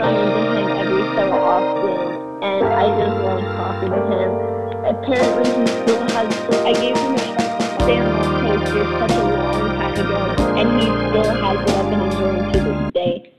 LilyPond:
<<
  \new Staff \with { instrumentName = "Grand piano" } { \time 6/8 \key bes \major \tempo 4. = 46 <c' ees' bes' d''>4. <c' ees' bes' d''>4. | <bes g' a' e'' f''>4. <a bes g' a' d''>4. | <c' f' bes' ees''>4. <bes f' g' ees''>4. | <g ees' f' d''>4. <f g ees' f' f''>4. |
<aes d' f' bes'>4. <aes d' f' g'>4. | }
  \new Staff \with { instrumentName = "Grand piano" } { \clef bass \time 6/8 \key bes \major c4. r4. | g,4. r4. | r2 bes''8 f''8 | ees4. r4. |
bes,4. r4. | }
  \new Staff \with { instrumentName = "Tonewheel organ" } { \time 6/8 \key bes \major << { bes'2 r4 | r2. | r2. | d''4. bes'4. |
c''4. d''4 r8 | } \\ { <c' ees'>2 r4 | r2. | r2. | <f' g'>4. <g' d''>4. |
<f' aes'>4. <aes f'>4. | } >> }
  \new Staff \with { instrumentName = "Tonewheel organ" } { \time 6/8 \key bes \major <ees bes d''>4. r8 <ees bes d''>8 r8 | <bes f' a'>4. r4. | <g bes ees'>4. <g bes ees'>4. | <f g ees'>2. |
<d aes c'>4. r4. | }
  \new Staff \with { instrumentName = "Fingered electric bass" } { \clef bass \time 6/8 \key bes \major r2. | r2. | r2. | ees,4. c,4 a,,8 |
bes,,4. g,,4 d,8 | }
  \new DrumStaff \with { instrumentName = "Drums" } \drummode { \time 6/8 r4. r4. | r4. r4. | sn16 sn16 sn16 sn16 sn16 sn16 sn16 sn16 sn16 sn16 sn16 sn16 | <hh bd>8 hh8 hh8 <hh sn>8 hh8 hh8 |
<hh bd>8 hh8 hh8 <hh sn>8 hh8 <hh bd>8 | }
>>